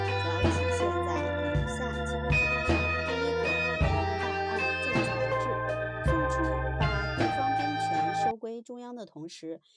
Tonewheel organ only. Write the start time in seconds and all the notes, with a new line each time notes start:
Already playing: B3 F4 A5
3.81 G#3 E4 A#4
4.18 D#4 G4 A4